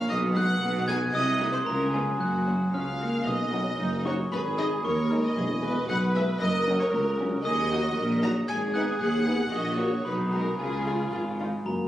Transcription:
0.09 B1 B2 D#5 D#6
0.35 G#3 D#4 G#4 F#5 F#6
0.61 B1 B2
0.87 G#3 D#4 G#4 G#5 G#6
1.12 C2 C3 D#5 D#6
1.40 A3 D#4 F#4
1.52 C5 C6
1.64 C#2 C#3 A#4 A#5
1.89 B3 G#4
1.93 C#4 F4 G#5
2.18 F#1 F#2 F#4 F#6
2.46 A#3 C#4 F#4
2.72 C#2 C#4 F5 F6
2.99 A#3 F#4
3.26 B1 B2 D#5 D#6
3.52 F#3 D#4 F#4
3.79 F#1 F#2 D#4
4.04 F#3 D#4 F#4 C#5 C#6
4.32 G#1 G#2 G#4 B4 B5
4.57 G#3 D#4 G#4 D#5 D#6
4.83 D#2 A#4 C#5 C#6
5.10 G#3 D#4 G#4
5.24 D#5 D#6
5.36 E1 E2 G#4
5.62 G#3 B3 E4 G#4 B4
5.88 B1 B2 B4 F#5 F#6
6.14 G#3 B3 E4 G#4 E5 E6
6.39 F#1 F#2 A#4 D#5 D#6
6.66 F#3 C#4 F#4
6.80 C#5 C#6
6.91 C#2 A#4 A#5
6.95 C#2
7.19 F#3 C#4 F#4
7.43 D#2 G#4 D#5 D#6
7.71 F#3 D#4 F#4
7.96 A#1 A#2 A#4
8.22 F#3 D#4 F#4 A#5 A#6
8.48 G#1 G#2 G#4 G#5 G#6
8.74 B3 D#4 B4 F#5 F#6
9.00 D#2 F#5 F#6
9.26 B3 D#4 B4
9.51 A#1 A#2 F#4 D#5 D#6
9.77 A#3 F#4 A#4 C#5 C#6
10.04 B1 B2 D#4 B4 B5
10.31 G#3 F#4 G#4 A#4 A#5
10.58 C#2 C#3 F4 G#4 G#5
10.86 G#3 F4 G#4
11.12 G#1 G#2 F4
11.38 G#3 D#4 F4
11.66 F#1 F#2 A#3 F#4 A#5

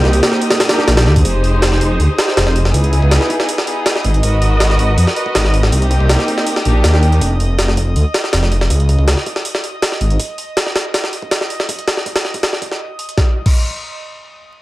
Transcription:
Already playing: A#3 C4 D#4 G4 D#5 D#6
0.04 C2, snare
0.13 open hi-hat
0.23 snare, open hi-hat
0.32 snare
0.42 open hi-hat
0.50 snare, open hi-hat
0.60 snare, open hi-hat
0.69 A#3 D4 D#4 G4, snare, open hi-hat
0.79 snare
0.88 A#1, snare, open hi-hat
0.97 A#3 D4 D#4 G4, snare, open hi-hat
1.06 D2, snare
1.16 kick, open hi-hat
1.24 F1 D#4 G4 G#4 C5 D#5 D#6, kick, open hi-hat
1.44 open hi-hat
1.62 snare, open hi-hat
1.72 snare
1.81 kick, open hi-hat
2.00 D2, open hi-hat
2.18 D#4 G4 G#4 C5, snare, open hi-hat
2.28 snare
2.37 F1, snare, open hi-hat
2.47 snare
2.56 open hi-hat
2.65 snare
2.74 C#2 B3 D#4 E4 G#4, kick, open hi-hat
2.84 closed hi-hat
2.93 kick, open hi-hat
3.02 C#2, kick
3.11 snare, open hi-hat
3.21 snare
3.30 kick, open hi-hat
3.40 snare
3.49 open hi-hat
3.58 snare
3.67 B3 D#4 E4 G#4, open hi-hat
3.86 snare, open hi-hat
3.96 snare
4.04 G#1, open hi-hat
4.14 closed hi-hat
4.23 G#1 F#4 A#4 B4 D#5, kick, open hi-hat
4.42 open hi-hat
4.60 snare, open hi-hat
4.70 snare
4.79 kick, open hi-hat
4.98 F2, kick, open hi-hat
5.07 snare
5.16 F#4 A#4 B4 D#5, open hi-hat
5.26 kick
5.35 G#1, snare, open hi-hat
5.45 snare
5.54 open hi-hat
5.63 snare
5.72 C2 A#3 C4 D#4 G4, kick, open hi-hat
5.82 closed hi-hat
5.91 kick, open hi-hat
6.00 C2, kick
6.09 snare, open hi-hat
6.19 snare
6.28 kick, open hi-hat
6.38 snare
6.47 open hi-hat
6.56 snare
6.65 A#1 A#3 D4 D#4 G4, open hi-hat
6.84 D#2, snare, open hi-hat
6.93 A#3 D4 D#4 G4, snare
7.03 open hi-hat
7.12 closed hi-hat
7.21 F1, kick, open hi-hat
7.40 open hi-hat
7.59 snare, open hi-hat
7.68 snare
7.77 kick, open hi-hat
7.96 D2, open hi-hat
8.14 snare, open hi-hat
8.24 snare
8.33 F1, snare, open hi-hat
8.43 snare
8.52 open hi-hat
8.61 snare
8.70 C#2, kick, open hi-hat
8.80 closed hi-hat
8.89 kick, open hi-hat
8.99 C#2, kick
9.08 snare, open hi-hat
9.17 snare
9.26 kick, open hi-hat
9.36 snare
9.45 open hi-hat
9.55 snare
9.64 open hi-hat
9.82 snare, open hi-hat
9.92 snare
10.01 G#1, open hi-hat
10.10 closed hi-hat
10.20 kick, open hi-hat
10.38 open hi-hat
10.57 snare, open hi-hat
10.67 snare
10.76 snare, open hi-hat
10.94 snare, open hi-hat
11.04 snare
11.13 open hi-hat
11.22 kick
11.31 snare, open hi-hat
11.41 snare
11.50 open hi-hat
11.60 snare
11.69 kick, open hi-hat
11.79 closed hi-hat
11.88 snare, open hi-hat
11.97 snare
12.06 kick, open hi-hat
12.16 snare, open hi-hat
12.25 snare
12.34 kick, open hi-hat
12.43 snare, open hi-hat
12.53 snare
12.62 kick, open hi-hat
12.72 snare
12.99 open hi-hat
13.09 closed hi-hat
13.18 kick, snare
13.46 kick, crash

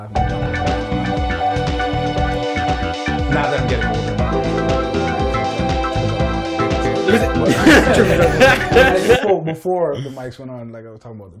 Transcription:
0.15 E1 D4 G4 B4 D5 F#5, kick, closed hi-hat
0.30 muted clean electric guitar stroke, closed hi-hat
0.40 E1, muted clean electric guitar stroke
0.54 G4 D5 F#5, closed hi-hat
0.64 G4 D5 F#5, kick, snare, clap, closed hi-hat
0.79 muted clean electric guitar stroke, closed hi-hat
0.91 B1, muted clean electric guitar stroke
1.04 G4 D5 G5, closed hi-hat
1.17 muted clean electric guitar stroke, kick, closed hi-hat
1.30 E2 G4 D5 F#5, closed hi-hat
1.40 G4 D5 F#5
1.54 E1, muted clean electric guitar stroke, closed hi-hat
1.65 muted clean electric guitar stroke, kick, snare, clap, closed hi-hat
1.79 G4 D5 F#5, closed hi-hat
1.92 D#1, muted clean electric guitar stroke
2.06 muted clean electric guitar stroke, closed hi-hat
2.16 E1 G4 D5 F#5, kick, closed hi-hat
2.31 muted clean electric guitar stroke, closed hi-hat
2.42 muted clean electric guitar stroke, open hi-hat
2.56 E2 G4 D5 F#5, closed hi-hat
2.68 G4 D5 F#5, muted slap bass stroke, kick, snare, clap, closed hi-hat
2.82 E2, muted clean electric guitar stroke, closed hi-hat
2.92 muted clean electric guitar stroke, open hi-hat
3.06 D2 G4 D5 G5, closed hi-hat
3.17 muted clean electric guitar stroke, kick, closed hi-hat
3.31 B1 G4 D5 F#5, closed hi-hat
3.42 G4 D5 F#5, open hi-hat
3.56 G1, muted clean electric guitar stroke, closed hi-hat
3.68 muted clean electric guitar stroke, kick, snare, clap, closed hi-hat
3.81 A1 G4 D5 F#5, closed hi-hat
3.93 G1, muted clean electric guitar stroke, open hi-hat
4.08 G#1, muted clean electric guitar stroke, closed hi-hat
4.18 A1 E4 G4 C5 E5 G5, kick, closed hi-hat
4.31 E3 A3 C4 G4, muted clean electric guitar stroke, closed hi-hat
4.43 A1 E3 A3 C4 F#4, muted clean electric guitar stroke, open hi-hat
4.50 G4
4.57 G4 C5 E5, closed hi-hat
4.69 G4 C5 E5, kick, snare, clap, closed hi-hat
4.83 muted clean electric guitar stroke, closed hi-hat
4.93 E2 E3 A3 C4 G4, muted clean electric guitar stroke, open hi-hat
5.08 G4 C5 F#5, closed hi-hat
5.18 E3 A3 C4 G4, muted slap bass stroke, muted clean electric guitar stroke, kick, closed hi-hat
5.34 A2 G4 C5 E5, closed hi-hat
5.44 muted clean electric guitar stroke, open hi-hat
5.58 B1, muted clean electric guitar stroke, closed hi-hat
5.69 muted clean electric guitar stroke, kick, snare, clap, closed hi-hat
5.83 G4 C5 E5, closed hi-hat
5.95 G#1, muted clean electric guitar stroke, open hi-hat
6.09 muted clean electric guitar stroke, closed hi-hat
6.19 A1 G4 C5 E5, kick, closed hi-hat
6.33 closed hi-hat
6.45 muted clean electric guitar stroke, open hi-hat
6.58 A2 E3 A3 C4 G4 C5 E5, closed hi-hat
6.70 G4 C5 E5, muted slap bass stroke, kick, snare, clap, closed hi-hat
6.83 A2 E3 A3 C4 G4, muted clean electric guitar stroke, closed hi-hat
6.94 E3 A3 C4 G4, muted clean electric guitar stroke, open hi-hat
7.08 G2 G4 C5 F#5, closed hi-hat
7.19 G4 C5 E5, kick, closed hi-hat
7.34 E2, muted clean electric guitar stroke, closed hi-hat
7.44 muted clean electric guitar stroke, open hi-hat
7.58 C2 E3 A3 C4 G4 C5 E5, closed hi-hat
7.69 muted clean electric guitar stroke, kick, closed hi-hat, high tom
7.83 D2 G4 C5 E5, closed hi-hat, mid tom
7.95 E1 E3 A3 C4 G4, muted clean electric guitar stroke, mid tom, open hi-hat
8.09 D#1, muted clean electric guitar stroke, closed hi-hat, floor tom
8.20 E1 E3 G3 D4 F4 G4 D5 F#5, kick, closed hi-hat, crash
8.28 F#4
8.35 muted clean electric guitar stroke, closed hi-hat
8.46 E1, muted clean electric guitar stroke, open hi-hat
8.60 G4 D5 F#5, closed hi-hat
8.71 E2 E3 G3 D4 F#4 G4 D5 F#5, kick, snare, clap, closed hi-hat
8.84 muted clean electric guitar stroke, closed hi-hat
8.96 muted clean electric guitar stroke, open hi-hat
9.09 A1 E3 G3 D4 F#4 G4 D5 G5, closed hi-hat

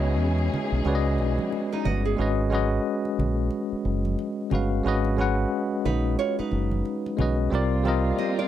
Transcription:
Already playing: C#2 G#3 B3 C#4 D#4 E4 F#4 G#4 B4 C#5 D#5
0.19 E2
0.39 muted conga
0.54 low conga
0.72 B1
0.84 C#2 G#3 C#4 F#4 B4, muted conga
0.88 D5
0.95 D#5
1.18 B1, high conga
1.39 high conga
1.52 muted conga
1.72 D#4 B4, muted conga
1.85 G1 F#4 D#5, high conga, low conga
2.05 B3 G#4
2.17 G#1 G#3 C#4 F#4 B4
2.22 D#5
2.50 G#3 C#4 F#4 B4, high conga
2.55 D#5
3.05 muted conga
3.19 A#1, low conga
3.51 muted conga
3.72 muted fingered electric bass stroke
3.85 F#1, high conga
4.05 high conga
4.19 muted conga
4.50 G1 G#3 C#4 F#4 B4, high conga, low conga
4.55 F5
4.84 G#1 G#3 C#4 F#4 B4
4.88 D#5
5.05 muted conga
5.17 G#3 C#4 F#4 B4, high conga
5.21 F#5
5.85 A#1 D#4 B4, low conga
6.19 F4 C#5
6.39 D#4 B4, muted fingered electric bass stroke, muted conga
6.51 F#1, high conga
6.71 high conga
6.85 muted conga
7.06 muted conga
7.17 B1 G#3 C#4 F#4 B4, high conga, low conga
7.22 D#5
7.50 C2 G3 A#3 C4 F4 A#4
7.55 D5
7.84 G3 C4 F4 A#4, high conga
7.88 D#5
8.18 G4 D#5, muted conga
8.39 F4 D5

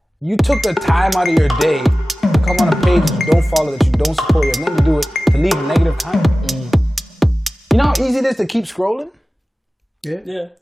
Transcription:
0.39 kick
0.52 claves
0.64 closed hi-hat
0.77 cross-stick
0.88 kick
1.12 closed hi-hat
1.26 claves
1.37 kick
1.50 percussion blips
1.61 cross-stick, closed hi-hat
1.86 kick
2.10 closed hi-hat
2.23 mid tom
2.34 kick
2.48 claves
2.59 closed hi-hat, mid tom
2.72 cross-stick
2.83 kick, percussion blips
2.96 mid tom
3.07 closed hi-hat
3.21 claves
3.32 kick
3.56 closed hi-hat
3.81 kick
3.94 kick
4.05 closed hi-hat
4.18 percussion blips
4.29 kick
4.43 claves
4.54 closed hi-hat
4.67 cross-stick
4.78 kick
5.03 closed hi-hat
5.16 claves
5.27 kick
5.51 cross-stick, closed hi-hat, percussion blips
5.76 kick
6.00 closed hi-hat
6.13 mid tom
6.25 kick
6.49 closed hi-hat
6.73 kick
6.98 closed hi-hat
7.22 kick
7.46 closed hi-hat
7.71 kick
7.84 kick
7.95 closed hi-hat

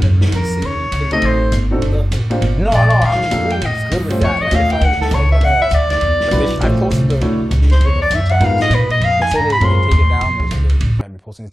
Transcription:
0.02 F#2, ride
0.21 snare
0.32 F2 A#4, hi-hat pedal, ride
0.62 D#2 C#5, ride
0.92 C#2, hi-hat pedal, ride
1.11 A3 C4 D#4 G4 A4 D#5, ride
1.22 A1, ride
1.26 C5
1.52 G1, hi-hat pedal, ride
1.71 C4 D4 D#4 F#4 A4
1.81 F#1, ride
2.11 A1, hi-hat pedal, ride
2.30 A#3 D4 F4 G4 C5, ride
2.41 G1, ride
2.71 A#1, hi-hat pedal, ride
2.75 D5
2.90 ride
3.01 D2 F5, ride
3.11 snare
3.20 muted upright bass stroke, snare
3.31 F2 A#3 D4 F4 G4 A4, hi-hat pedal, ride
3.50 G5, ride
3.62 A2 D#5, ride
3.91 G2, hi-hat pedal, ride
4.09 A3 C#4 F4 G4 C5, ride
4.21 F2 C#5, ride
4.42 D#5
4.51 D#2 A3 C#4 F4 G4 C#5 F5, hi-hat pedal, ride
4.70 G5, ride
4.81 D2 F#5, ride
4.92 snare
5.01 A4, snare
5.11 C#2 C#5, hi-hat pedal, ride
5.32 E5
5.41 E2 F#5, ride
5.62 E5
5.71 D2 D5, hi-hat pedal, ride
5.90 D5, snare, ride
6.01 E2, ride
6.20 snare
6.31 B1 G3 D4 E4 F#4 B4, hi-hat pedal, ride
6.50 ride
6.61 A1 A3 C#4 F4 G4 C5, ride
6.80 muted upright bass stroke
6.91 C2, hi-hat pedal, ride
7.10 ride
7.21 D2 A3 D4 E4 F#4 C#5, ride
7.40 muted upright bass stroke
7.51 C#2, hi-hat pedal, ride
7.61 snare
7.70 C5, snare, ride
7.80 E2, ride
7.85 C#5
8.02 D5
8.10 F#2, hi-hat pedal, ride
8.15 E5
8.29 F#5, ride
8.40 G#2 G#3 B3 D#4 F4 A#4, ride
8.45 F5
8.60 D#5, snare
8.70 A#2, hi-hat pedal, ride
8.75 B4
8.90 D#5, ride
9.00 F2 F5, ride
9.20 G#5, snare
9.31 G#2, hi-hat pedal, ride
9.35 A#5
9.50 B5, ride
9.60 F#2 G#3 C4 C#4 F4 A#4, ride
9.64 C6
9.91 D#2, hi-hat pedal, ride
10.21 F2, ride
10.40 kick
10.51 C#2, hi-hat pedal, ride
10.70 ride
10.81 A1, ride

